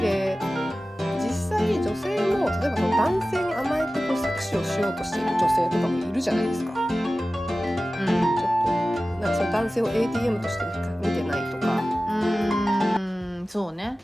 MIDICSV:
0, 0, Header, 1, 3, 480
1, 0, Start_track
1, 0, Key_signature, -1, "major"
1, 0, Tempo, 295130
1, 179, Time_signature, 4, 2, 24, 8
1, 21096, End_track
2, 0, Start_track
2, 0, Title_t, "Mandolin"
2, 0, Program_c, 0, 25
2, 0, Note_on_c, 0, 66, 82
2, 171, Note_off_c, 0, 66, 0
2, 178, Note_on_c, 0, 67, 83
2, 417, Note_off_c, 0, 67, 0
2, 425, Note_on_c, 0, 68, 79
2, 650, Note_on_c, 0, 69, 77
2, 652, Note_off_c, 0, 68, 0
2, 893, Note_off_c, 0, 69, 0
2, 901, Note_on_c, 0, 70, 89
2, 1130, Note_off_c, 0, 70, 0
2, 1153, Note_on_c, 0, 72, 80
2, 1821, Note_off_c, 0, 72, 0
2, 3299, Note_on_c, 0, 74, 96
2, 3528, Note_off_c, 0, 74, 0
2, 3534, Note_on_c, 0, 76, 89
2, 3761, Note_off_c, 0, 76, 0
2, 3767, Note_on_c, 0, 79, 95
2, 4002, Note_off_c, 0, 79, 0
2, 4014, Note_on_c, 0, 77, 89
2, 4250, Note_off_c, 0, 77, 0
2, 4256, Note_on_c, 0, 79, 102
2, 4484, Note_off_c, 0, 79, 0
2, 4491, Note_on_c, 0, 81, 95
2, 4732, Note_off_c, 0, 81, 0
2, 4749, Note_on_c, 0, 82, 113
2, 4972, Note_off_c, 0, 82, 0
2, 4991, Note_on_c, 0, 81, 95
2, 5217, Note_off_c, 0, 81, 0
2, 5223, Note_on_c, 0, 79, 105
2, 5446, Note_off_c, 0, 79, 0
2, 5452, Note_on_c, 0, 77, 84
2, 5692, Note_off_c, 0, 77, 0
2, 5712, Note_on_c, 0, 76, 80
2, 5934, Note_off_c, 0, 76, 0
2, 5946, Note_on_c, 0, 79, 106
2, 6172, Note_off_c, 0, 79, 0
2, 6179, Note_on_c, 0, 77, 92
2, 6407, Note_off_c, 0, 77, 0
2, 6416, Note_on_c, 0, 76, 80
2, 6654, Note_off_c, 0, 76, 0
2, 6663, Note_on_c, 0, 74, 84
2, 6889, Note_off_c, 0, 74, 0
2, 6893, Note_on_c, 0, 76, 99
2, 7132, Note_off_c, 0, 76, 0
2, 7132, Note_on_c, 0, 67, 75
2, 7363, Note_off_c, 0, 67, 0
2, 7376, Note_on_c, 0, 72, 87
2, 7613, Note_off_c, 0, 72, 0
2, 7633, Note_on_c, 0, 76, 89
2, 7848, Note_off_c, 0, 76, 0
2, 7854, Note_on_c, 0, 77, 98
2, 8091, Note_off_c, 0, 77, 0
2, 8098, Note_on_c, 0, 79, 106
2, 8325, Note_off_c, 0, 79, 0
2, 8336, Note_on_c, 0, 81, 92
2, 8565, Note_off_c, 0, 81, 0
2, 8585, Note_on_c, 0, 81, 101
2, 9028, Note_off_c, 0, 81, 0
2, 10980, Note_on_c, 0, 70, 89
2, 11198, Note_off_c, 0, 70, 0
2, 11204, Note_on_c, 0, 72, 82
2, 11446, Note_off_c, 0, 72, 0
2, 11460, Note_on_c, 0, 73, 100
2, 11680, Note_off_c, 0, 73, 0
2, 11687, Note_on_c, 0, 72, 79
2, 11923, Note_off_c, 0, 72, 0
2, 11929, Note_on_c, 0, 73, 96
2, 12160, Note_off_c, 0, 73, 0
2, 12171, Note_on_c, 0, 74, 77
2, 12409, Note_off_c, 0, 74, 0
2, 12419, Note_on_c, 0, 76, 85
2, 12633, Note_off_c, 0, 76, 0
2, 12639, Note_on_c, 0, 77, 86
2, 12884, Note_off_c, 0, 77, 0
2, 12900, Note_on_c, 0, 79, 103
2, 13126, Note_off_c, 0, 79, 0
2, 13133, Note_on_c, 0, 81, 92
2, 13370, Note_off_c, 0, 81, 0
2, 13377, Note_on_c, 0, 82, 110
2, 13605, Note_off_c, 0, 82, 0
2, 13617, Note_on_c, 0, 81, 99
2, 14290, Note_off_c, 0, 81, 0
2, 14584, Note_on_c, 0, 77, 93
2, 15025, Note_off_c, 0, 77, 0
2, 15046, Note_on_c, 0, 77, 91
2, 15279, Note_off_c, 0, 77, 0
2, 15285, Note_on_c, 0, 79, 107
2, 15738, Note_off_c, 0, 79, 0
2, 16504, Note_on_c, 0, 77, 91
2, 16947, Note_off_c, 0, 77, 0
2, 16979, Note_on_c, 0, 76, 83
2, 17215, Note_off_c, 0, 76, 0
2, 17236, Note_on_c, 0, 77, 89
2, 17676, Note_off_c, 0, 77, 0
2, 18419, Note_on_c, 0, 77, 100
2, 18865, Note_off_c, 0, 77, 0
2, 18898, Note_on_c, 0, 77, 97
2, 19136, Note_off_c, 0, 77, 0
2, 19158, Note_on_c, 0, 81, 94
2, 19598, Note_off_c, 0, 81, 0
2, 20341, Note_on_c, 0, 84, 106
2, 20579, Note_off_c, 0, 84, 0
2, 20605, Note_on_c, 0, 82, 111
2, 20817, Note_off_c, 0, 82, 0
2, 20823, Note_on_c, 0, 81, 102
2, 21060, Note_off_c, 0, 81, 0
2, 21096, End_track
3, 0, Start_track
3, 0, Title_t, "Steel-string acoustic guitar"
3, 0, Program_c, 1, 25
3, 0, Note_on_c, 1, 62, 54
3, 0, Note_on_c, 1, 65, 64
3, 171, Note_off_c, 1, 65, 0
3, 184, Note_off_c, 1, 62, 0
3, 188, Note_on_c, 1, 48, 83
3, 658, Note_on_c, 1, 52, 83
3, 664, Note_on_c, 1, 55, 86
3, 674, Note_on_c, 1, 60, 98
3, 684, Note_on_c, 1, 64, 88
3, 1096, Note_off_c, 1, 48, 0
3, 1114, Note_off_c, 1, 52, 0
3, 1118, Note_off_c, 1, 55, 0
3, 1123, Note_off_c, 1, 60, 0
3, 1128, Note_off_c, 1, 64, 0
3, 1141, Note_on_c, 1, 43, 91
3, 1606, Note_on_c, 1, 52, 98
3, 1615, Note_on_c, 1, 55, 91
3, 1623, Note_on_c, 1, 60, 92
3, 1629, Note_on_c, 1, 64, 96
3, 1842, Note_off_c, 1, 64, 0
3, 1848, Note_off_c, 1, 52, 0
3, 1852, Note_off_c, 1, 55, 0
3, 1857, Note_off_c, 1, 60, 0
3, 1861, Note_on_c, 1, 64, 62
3, 1886, Note_on_c, 1, 60, 49
3, 2052, Note_off_c, 1, 43, 0
3, 2087, Note_off_c, 1, 64, 0
3, 2094, Note_on_c, 1, 41, 87
3, 2100, Note_off_c, 1, 60, 0
3, 2567, Note_on_c, 1, 53, 81
3, 2573, Note_on_c, 1, 57, 89
3, 2583, Note_on_c, 1, 60, 90
3, 2592, Note_on_c, 1, 65, 84
3, 2797, Note_off_c, 1, 65, 0
3, 2808, Note_off_c, 1, 53, 0
3, 2811, Note_off_c, 1, 57, 0
3, 2816, Note_off_c, 1, 60, 0
3, 2817, Note_on_c, 1, 65, 57
3, 2837, Note_on_c, 1, 60, 51
3, 3009, Note_off_c, 1, 41, 0
3, 3045, Note_off_c, 1, 65, 0
3, 3054, Note_on_c, 1, 48, 95
3, 3055, Note_off_c, 1, 60, 0
3, 3529, Note_on_c, 1, 53, 93
3, 3537, Note_on_c, 1, 57, 95
3, 3546, Note_on_c, 1, 60, 101
3, 3552, Note_on_c, 1, 65, 102
3, 3753, Note_off_c, 1, 65, 0
3, 3769, Note_off_c, 1, 53, 0
3, 3773, Note_off_c, 1, 57, 0
3, 3773, Note_on_c, 1, 65, 58
3, 3777, Note_off_c, 1, 60, 0
3, 3798, Note_on_c, 1, 60, 51
3, 3968, Note_off_c, 1, 48, 0
3, 4002, Note_off_c, 1, 65, 0
3, 4011, Note_on_c, 1, 41, 87
3, 4015, Note_off_c, 1, 60, 0
3, 4484, Note_on_c, 1, 53, 87
3, 4492, Note_on_c, 1, 57, 92
3, 4501, Note_on_c, 1, 60, 94
3, 4504, Note_on_c, 1, 65, 99
3, 4708, Note_off_c, 1, 65, 0
3, 4726, Note_off_c, 1, 53, 0
3, 4727, Note_on_c, 1, 65, 64
3, 4730, Note_off_c, 1, 57, 0
3, 4734, Note_off_c, 1, 60, 0
3, 4754, Note_on_c, 1, 60, 52
3, 4926, Note_off_c, 1, 41, 0
3, 4959, Note_off_c, 1, 65, 0
3, 4967, Note_on_c, 1, 45, 98
3, 4973, Note_off_c, 1, 60, 0
3, 5428, Note_off_c, 1, 45, 0
3, 5450, Note_on_c, 1, 46, 95
3, 5909, Note_off_c, 1, 46, 0
3, 5926, Note_on_c, 1, 48, 97
3, 6405, Note_on_c, 1, 52, 84
3, 6416, Note_on_c, 1, 55, 90
3, 6427, Note_on_c, 1, 60, 103
3, 6429, Note_on_c, 1, 64, 102
3, 6629, Note_off_c, 1, 64, 0
3, 6646, Note_off_c, 1, 52, 0
3, 6648, Note_on_c, 1, 64, 65
3, 6651, Note_off_c, 1, 55, 0
3, 6651, Note_off_c, 1, 60, 0
3, 6670, Note_on_c, 1, 60, 50
3, 6843, Note_off_c, 1, 48, 0
3, 6879, Note_off_c, 1, 64, 0
3, 6890, Note_off_c, 1, 60, 0
3, 6892, Note_on_c, 1, 43, 98
3, 7365, Note_on_c, 1, 52, 91
3, 7376, Note_on_c, 1, 55, 101
3, 7381, Note_on_c, 1, 60, 98
3, 7387, Note_on_c, 1, 64, 106
3, 7806, Note_off_c, 1, 43, 0
3, 7826, Note_off_c, 1, 52, 0
3, 7831, Note_off_c, 1, 55, 0
3, 7833, Note_off_c, 1, 60, 0
3, 7837, Note_off_c, 1, 64, 0
3, 7857, Note_on_c, 1, 41, 93
3, 8334, Note_on_c, 1, 53, 91
3, 8345, Note_on_c, 1, 57, 94
3, 8354, Note_on_c, 1, 60, 93
3, 8360, Note_on_c, 1, 65, 88
3, 8767, Note_off_c, 1, 41, 0
3, 8789, Note_off_c, 1, 53, 0
3, 8795, Note_off_c, 1, 57, 0
3, 8800, Note_off_c, 1, 60, 0
3, 8803, Note_off_c, 1, 65, 0
3, 8816, Note_on_c, 1, 48, 101
3, 9287, Note_on_c, 1, 53, 95
3, 9299, Note_on_c, 1, 57, 101
3, 9306, Note_on_c, 1, 60, 98
3, 9314, Note_on_c, 1, 65, 102
3, 9514, Note_off_c, 1, 65, 0
3, 9525, Note_off_c, 1, 53, 0
3, 9531, Note_off_c, 1, 57, 0
3, 9534, Note_on_c, 1, 65, 64
3, 9535, Note_off_c, 1, 60, 0
3, 9561, Note_on_c, 1, 60, 55
3, 9727, Note_off_c, 1, 48, 0
3, 9761, Note_off_c, 1, 65, 0
3, 9774, Note_off_c, 1, 60, 0
3, 9778, Note_on_c, 1, 41, 92
3, 10247, Note_on_c, 1, 53, 88
3, 10255, Note_on_c, 1, 57, 88
3, 10264, Note_on_c, 1, 60, 87
3, 10272, Note_on_c, 1, 65, 92
3, 10469, Note_off_c, 1, 65, 0
3, 10485, Note_off_c, 1, 53, 0
3, 10489, Note_off_c, 1, 57, 0
3, 10489, Note_on_c, 1, 65, 64
3, 10493, Note_off_c, 1, 60, 0
3, 10511, Note_on_c, 1, 60, 52
3, 10687, Note_off_c, 1, 41, 0
3, 10718, Note_off_c, 1, 65, 0
3, 10729, Note_off_c, 1, 60, 0
3, 10732, Note_on_c, 1, 48, 97
3, 11201, Note_on_c, 1, 53, 93
3, 11210, Note_on_c, 1, 57, 90
3, 11213, Note_on_c, 1, 60, 99
3, 11221, Note_on_c, 1, 65, 97
3, 11430, Note_off_c, 1, 65, 0
3, 11442, Note_off_c, 1, 53, 0
3, 11447, Note_off_c, 1, 57, 0
3, 11448, Note_off_c, 1, 60, 0
3, 11450, Note_on_c, 1, 65, 65
3, 11475, Note_on_c, 1, 60, 50
3, 11645, Note_off_c, 1, 48, 0
3, 11678, Note_off_c, 1, 65, 0
3, 11685, Note_on_c, 1, 41, 89
3, 11691, Note_off_c, 1, 60, 0
3, 12160, Note_on_c, 1, 53, 90
3, 12169, Note_on_c, 1, 57, 91
3, 12176, Note_on_c, 1, 60, 98
3, 12182, Note_on_c, 1, 65, 97
3, 12387, Note_off_c, 1, 65, 0
3, 12401, Note_off_c, 1, 53, 0
3, 12406, Note_off_c, 1, 57, 0
3, 12407, Note_on_c, 1, 65, 63
3, 12409, Note_off_c, 1, 60, 0
3, 12428, Note_on_c, 1, 60, 52
3, 12601, Note_off_c, 1, 41, 0
3, 12637, Note_off_c, 1, 65, 0
3, 12640, Note_on_c, 1, 48, 96
3, 12648, Note_off_c, 1, 60, 0
3, 13120, Note_on_c, 1, 53, 97
3, 13129, Note_on_c, 1, 57, 96
3, 13139, Note_on_c, 1, 60, 106
3, 13143, Note_on_c, 1, 65, 104
3, 13347, Note_off_c, 1, 65, 0
3, 13362, Note_off_c, 1, 53, 0
3, 13366, Note_off_c, 1, 57, 0
3, 13366, Note_on_c, 1, 65, 67
3, 13371, Note_off_c, 1, 60, 0
3, 13394, Note_on_c, 1, 60, 56
3, 13559, Note_off_c, 1, 48, 0
3, 13597, Note_off_c, 1, 65, 0
3, 13605, Note_on_c, 1, 46, 89
3, 13611, Note_off_c, 1, 60, 0
3, 14085, Note_on_c, 1, 53, 87
3, 14095, Note_on_c, 1, 58, 92
3, 14102, Note_on_c, 1, 62, 89
3, 14112, Note_on_c, 1, 65, 97
3, 14522, Note_off_c, 1, 46, 0
3, 14546, Note_off_c, 1, 53, 0
3, 14550, Note_off_c, 1, 58, 0
3, 14554, Note_off_c, 1, 62, 0
3, 14559, Note_off_c, 1, 65, 0
3, 14575, Note_on_c, 1, 41, 97
3, 15050, Note_on_c, 1, 53, 101
3, 15058, Note_on_c, 1, 58, 89
3, 15067, Note_on_c, 1, 62, 100
3, 15076, Note_on_c, 1, 65, 106
3, 15282, Note_off_c, 1, 65, 0
3, 15287, Note_off_c, 1, 53, 0
3, 15292, Note_off_c, 1, 58, 0
3, 15296, Note_off_c, 1, 62, 0
3, 15302, Note_on_c, 1, 65, 69
3, 15324, Note_on_c, 1, 62, 50
3, 15488, Note_off_c, 1, 41, 0
3, 15525, Note_off_c, 1, 65, 0
3, 15537, Note_off_c, 1, 62, 0
3, 15540, Note_on_c, 1, 48, 94
3, 16009, Note_on_c, 1, 52, 81
3, 16019, Note_on_c, 1, 55, 100
3, 16027, Note_on_c, 1, 60, 93
3, 16031, Note_on_c, 1, 64, 91
3, 16237, Note_off_c, 1, 64, 0
3, 16248, Note_off_c, 1, 52, 0
3, 16253, Note_off_c, 1, 55, 0
3, 16257, Note_off_c, 1, 60, 0
3, 16257, Note_on_c, 1, 64, 61
3, 16279, Note_on_c, 1, 60, 45
3, 16451, Note_off_c, 1, 48, 0
3, 16483, Note_off_c, 1, 64, 0
3, 16494, Note_off_c, 1, 60, 0
3, 16496, Note_on_c, 1, 45, 97
3, 16952, Note_off_c, 1, 45, 0
3, 16976, Note_on_c, 1, 43, 93
3, 17433, Note_off_c, 1, 43, 0
3, 17464, Note_on_c, 1, 41, 87
3, 17940, Note_on_c, 1, 53, 88
3, 17948, Note_on_c, 1, 57, 84
3, 17955, Note_on_c, 1, 60, 95
3, 17959, Note_on_c, 1, 65, 96
3, 18165, Note_off_c, 1, 65, 0
3, 18174, Note_off_c, 1, 53, 0
3, 18179, Note_off_c, 1, 57, 0
3, 18182, Note_off_c, 1, 60, 0
3, 18185, Note_on_c, 1, 65, 60
3, 18209, Note_on_c, 1, 60, 49
3, 18374, Note_off_c, 1, 41, 0
3, 18409, Note_off_c, 1, 65, 0
3, 18421, Note_off_c, 1, 60, 0
3, 18426, Note_on_c, 1, 48, 92
3, 18892, Note_on_c, 1, 53, 92
3, 18899, Note_on_c, 1, 57, 91
3, 18908, Note_on_c, 1, 60, 109
3, 18914, Note_on_c, 1, 65, 98
3, 19116, Note_off_c, 1, 65, 0
3, 19131, Note_off_c, 1, 53, 0
3, 19135, Note_off_c, 1, 57, 0
3, 19136, Note_on_c, 1, 65, 58
3, 19139, Note_off_c, 1, 60, 0
3, 19161, Note_on_c, 1, 60, 54
3, 19336, Note_off_c, 1, 48, 0
3, 19365, Note_off_c, 1, 65, 0
3, 19370, Note_on_c, 1, 41, 91
3, 19377, Note_off_c, 1, 60, 0
3, 19855, Note_on_c, 1, 53, 82
3, 19864, Note_on_c, 1, 57, 86
3, 19876, Note_on_c, 1, 60, 94
3, 19879, Note_on_c, 1, 65, 97
3, 20288, Note_off_c, 1, 41, 0
3, 20314, Note_off_c, 1, 53, 0
3, 20318, Note_off_c, 1, 57, 0
3, 20324, Note_off_c, 1, 60, 0
3, 20326, Note_off_c, 1, 65, 0
3, 20342, Note_on_c, 1, 48, 94
3, 20818, Note_on_c, 1, 53, 98
3, 20827, Note_on_c, 1, 57, 102
3, 20831, Note_on_c, 1, 60, 103
3, 20838, Note_on_c, 1, 65, 104
3, 21032, Note_off_c, 1, 65, 0
3, 21055, Note_off_c, 1, 53, 0
3, 21060, Note_off_c, 1, 57, 0
3, 21062, Note_off_c, 1, 60, 0
3, 21096, Note_off_c, 1, 48, 0
3, 21096, End_track
0, 0, End_of_file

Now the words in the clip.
で実際女性も例えばその男性に甘えてこう搾取をしようとしている女性とかもいるじゃないですか。うん。ちょっと なその男性を ATM として見てないとか。うーんそうね。